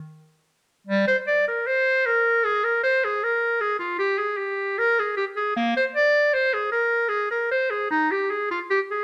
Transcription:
0.87 G3
1.08 C5
1.27 D5
1.48 A#4
1.67 C5
2.06 A#4
2.44 G#4
2.64 A#4
2.83 C5
3.05 G#4
3.24 A#4
3.61 G#4
3.79 F4
3.99 G4
4.18 G#4
4.38 G4
4.79 A#4
4.99 G#4
5.17 G4
5.36 G#4
5.56 A#3
5.77 C5
5.95 D5
6.34 C5
6.54 G#4
6.72 A#4
7.09 G#4
7.31 A#4
7.51 C5
7.71 G#4
7.91 D#4
8.11 G4
8.30 G#4
8.51 F4
8.70 G4
8.91 G#4

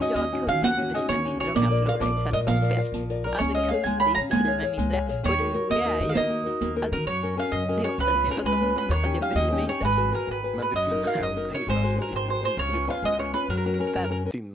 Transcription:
0.00 C#4 D#4 F#4 D#5
0.15 D#2 A#3 D#5, riq
0.32 C#4 D#4 F#4
0.47 D#3 C#4 D#4 F#4 F5, riq
0.62 D#2 A#3 F#5, riq
0.77 C#4 D#4 F#4
0.93 C#4 D#4 F#4 D#5
1.09 D#2 A#3 C#5, riq
1.25 C#4 D#4 F#4
1.39 B1 C#4 D#4 F#4 C#5, riq
1.54 A#1 A#3 D5, riq
1.70 F4 A#4 D5
1.85 F4 A#4 D5 F5
2.00 A#1 F3 D5, riq
2.16 F4 A#4 D5
2.32 A#2 F4 A#4 D5 D#5, riq
2.47 A#1 F3 F5, riq
2.62 F4 A#4 D5, riq
2.77 F4 A#4 D5
2.92 A#1 F3, riq
3.10 F4 A#4 D5, riq
3.24 B1 F4 A#4 D5
3.38 C#2 C#4 C#5, riq
3.55 G#4 C#5 D#5 F5
3.69 G#4 C#5 F5
3.84 C#2 G#3 G#5, riq
4.00 G#4 C#5 F5 B5
4.15 C#3 G#4 C#5 F5 A#5, riq
4.31 C#2 G#3 G#5, riq
4.47 G#4 C#5 F5
4.62 G#4 C#5 F5
4.77 C#2 G#3, riq
4.93 G#4 C#5 F5
5.09 A#1 G#4 C#5 F5, riq
5.23 D#2 D#3 C#5, riq
5.39 D#4 F#4 A#4
5.54 D#4 F#4 A#4
5.70 D#2 A#3 D#5, riq
5.85 D#4 F#4 A#4
6.00 D#3 D#4 F#4 A#4, riq
6.09 F5
6.15 D#2 A#3 D#5, riq
6.29 D#4 F#4 A#4
6.46 D#4 F#4 A#4, riq
6.61 D#2 A#3, riq
6.76 D#4 F#4 A#4
6.92 D#3 D#4 F#4 A#4 D#5, riq
7.06 F#2 F#3 C#5
7.22 C#4 F#4 A#4
7.37 C#4 F#4 A#4 F5
7.52 F#2 C#3 D#5
7.68 C#4 F#4 A#4
7.83 C#4 F#4 A#4 C#5
7.98 C#2 C#3 B4
8.14 B3 C#4 F4
8.30 B3 C#4 F4 A#4
8.44 C#2 G#3 B4
8.61 B3 C#4 F4
8.75 B3 C#4 F4 B4
8.89 D#2 D#3 C#5
9.04 C#4 D#4 G4
9.20 C#4 D#4 G4 F5
9.35 D#2 A#3 D#5
9.52 C#4 D#4 G4
9.67 C#4 D#4 G4 C#5
9.81 G#1 G#3 B4
9.97 F#4 G#4 B4
10.12 F#4 G#4 A#4 B4
10.27 G#1 D#3
10.31 B4
10.43 F#4 G#4 B4
10.59 F#4 G#4 B4
10.73 F#1 F#3 D#5
10.90 D#4 F#4 A#4
11.04 D#4 F#4 A#4 F5
11.20 F#1 F#3 D#5
11.36 D#4 F#4 A#4
11.51 D#4 F#4 A#4 C#5
11.67 G#1 G#3 C5
11.83 F#4 G#4 C5
11.97 F#4 G#4 C5
12.02 A#4
12.12 G#1 D#3
12.16 C5
12.28 F#4 G#4 C5
12.43 F#4 G#4 C5
12.57 C#2 C#3 C#5
12.72 B3 C#4 F4
12.87 B3 C#4 F4 F5
13.03 C#2 G#3 D#5
13.19 B3 C#4 F4 C#5
13.33 B3 C#4 F4 B4
13.48 F#2 F#3 A#4
13.57 A#4
13.65 C#4 F#4 A#4
13.74 A#4
13.79 C#4 F#4 A#4
13.87 A#4
13.95 F#2 C#3 A#4
14.04 A#4
14.10 C#4 F#4 A#4
14.25 C#4 F#4 A#4

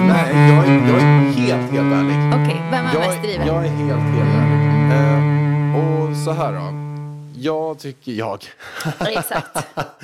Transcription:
Already playing: F#3
0.14 E3
0.31 D3
0.65 C#3
0.82 B2
1.00 D3
1.17 C#3
1.36 B2
1.72 C#3
2.09 D3
2.51 E3
3.36 D2
3.59 A2 D3

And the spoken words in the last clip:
Nej, jag är, jag är helt, helt ärlig. Okej, vem är jag, mest driven? Jag är helt, helt ärlig. Eh, och så här då. Jag tycker jag. Exakt.